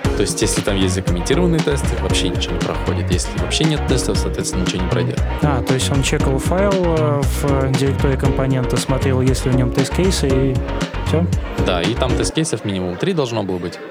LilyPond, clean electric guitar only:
\new Staff \with { instrumentName = "Clean electric guitar" } { \time 4/4 \key fis \major \tempo 4 = 117 <gis cis' eis' ais'>16 r8 <gis cis' eis' ais'>16 r16 <gis cis' eis' ais'>16 <gis cis' eis' cis''>16 r8 <gis cis' eis' ais'>16 r8. <gis cis' eis' ais'>16 <gis cis' eis' ais'>16 r16 | <gis cis' eis' ais'>16 r8 <gis cis' eis' ais'>16 r16 <gis cis' eis' ais'>16 <gis cis' eis' cis''>16 r8 <gis cis' eis' ais'>16 <gis cis' eis' ais'>16 r8 <gis cis' eis' ais'>16 <fis b dis' ais'>16 r16 | <fis b dis' ais'>16 r8 <fis b dis' ais'>16 r16 <fis b dis' ais'>16 <fis b dis' b'>16 r8 <fis b dis' ais'>16 r8. <fis b dis' ais'>16 <fis b dis' ais'>16 r16 | <fis b dis' ais'>16 r8 <fis b dis' ais'>16 r16 <fis b dis' ais'>16 <fis b dis' b'>16 r8 <fis b dis' ais'>16 <fis b dis' ais'>16 r8 <fis b dis' ais'>16 <fis b dis' ais'>16 r16 |
<gis cis' eis' ais'>16 r8 <gis cis' eis' ais'>16 r16 <gis cis' eis' ais'>16 <gis cis' eis' cis''>16 r8 <gis cis' eis' ais'>16 r8. <gis cis' eis' ais'>16 <gis cis' eis' ais'>16 r16 | <gis cis' eis' ais'>16 r8 <gis cis' eis' ais'>16 r16 <gis cis' eis' ais'>16 <gis cis' eis' cis''>16 r8 <gis cis' eis' ais'>16 <gis cis' eis' ais'>16 r8 <gis cis' eis' ais'>16 <ais dis' fis' ais'>16 r16 | }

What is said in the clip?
То есть, если там есть закомментированные тесты, вообще ничего не проходит. Если вообще нет тестов, соответственно, ничего не пройдет. А, то есть он чекал файл э, в директории компонента, смотрел, есть ли в нем тест-кейсы и все? Да, и там тест-кейсов минимум три должно было быть.